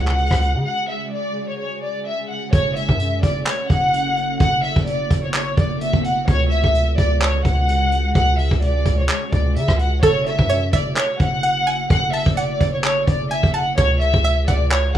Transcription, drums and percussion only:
0.07 clap
0.18 closed hi-hat
0.26 closed hi-hat
0.31 kick, cross-stick, closed hi-hat
0.42 closed hi-hat
2.53 kick, closed hi-hat
2.76 closed hi-hat
2.89 kick
3.00 closed hi-hat
3.23 kick, closed hi-hat
3.46 cross-stick, clap, closed hi-hat
3.70 kick, closed hi-hat
3.94 closed hi-hat
4.17 closed hi-hat
4.40 kick, closed hi-hat
4.64 open hi-hat
4.76 kick
4.87 closed hi-hat
5.10 kick, closed hi-hat
5.34 cross-stick, clap, closed hi-hat
5.57 kick, closed hi-hat
5.81 closed hi-hat
5.93 kick
6.04 closed hi-hat
6.28 kick, closed hi-hat
6.51 closed hi-hat
6.64 kick
6.75 closed hi-hat
6.98 kick, closed hi-hat
7.21 clap, closed hi-hat
7.45 kick, closed hi-hat
7.69 closed hi-hat
7.92 closed hi-hat
8.15 kick, closed hi-hat
8.39 open hi-hat
8.51 kick
8.62 closed hi-hat
8.85 kick, closed hi-hat
9.09 clap, closed hi-hat
9.32 kick, closed hi-hat
9.56 closed hi-hat
9.68 kick, cross-stick
9.79 closed hi-hat
10.03 kick, closed hi-hat
10.26 closed hi-hat
10.39 kick
10.50 closed hi-hat
10.73 kick, closed hi-hat
10.96 cross-stick, clap, closed hi-hat
11.20 kick, closed hi-hat
11.44 closed hi-hat
11.67 closed hi-hat
11.90 kick, closed hi-hat
12.14 open hi-hat
12.26 kick
12.37 closed hi-hat
12.60 kick, closed hi-hat
12.84 clap, closed hi-hat
13.07 kick, closed hi-hat
13.31 closed hi-hat
13.43 kick
13.54 closed hi-hat
13.78 kick, closed hi-hat
14.01 closed hi-hat
14.14 kick
14.25 closed hi-hat
14.48 kick, closed hi-hat
14.71 clap, closed hi-hat

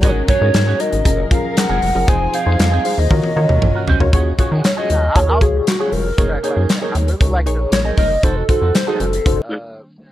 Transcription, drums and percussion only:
0.03 kick, closed hi-hat
0.28 kick, closed hi-hat
0.54 snare, clap, closed hi-hat
0.80 closed hi-hat
0.93 closed hi-hat
1.05 kick, closed hi-hat
1.31 kick, closed hi-hat
1.57 snare, clap, closed hi-hat
1.82 open hi-hat
2.08 kick, closed hi-hat
2.34 closed hi-hat
2.59 snare, clap, closed hi-hat
2.85 open hi-hat
3.11 kick, high tom
3.24 high tom
3.49 mid tom
3.62 mid tom
3.88 floor tom
4.00 floor tom
4.13 kick, closed hi-hat
4.38 kick, closed hi-hat
4.64 snare, clap, closed hi-hat
4.90 closed hi-hat
5.16 kick, closed hi-hat
5.41 kick, closed hi-hat
5.67 snare, clap, closed hi-hat
5.92 open hi-hat
6.18 kick, closed hi-hat
6.44 closed hi-hat
6.69 snare, clap, closed hi-hat
6.95 closed hi-hat
7.08 closed hi-hat
7.21 kick, closed hi-hat
7.47 closed hi-hat
7.72 snare, clap, closed hi-hat
7.97 kick, open hi-hat
8.23 kick, closed hi-hat
8.49 kick, closed hi-hat
8.75 snare, clap, closed hi-hat
9.00 closed hi-hat
9.13 closed hi-hat
9.26 kick, closed hi-hat

